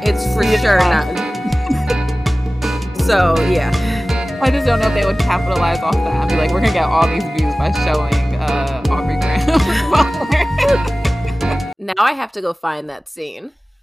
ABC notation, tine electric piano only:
X:1
M:4/4
L:1/8
Q:1/4=82
K:F#
V:1 name="Tine electric piano"
[G,C=DFB]8 | [E,F,CA]8 | [G,=DFB]8 | [E,F,CGA]8 |]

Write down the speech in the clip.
It's for yeah. sure not. so yeah. I just don't know if they would capitalize off that and be like, we're gonna get all these views by showing uh Aubrey Graham. now I have to go find that scene.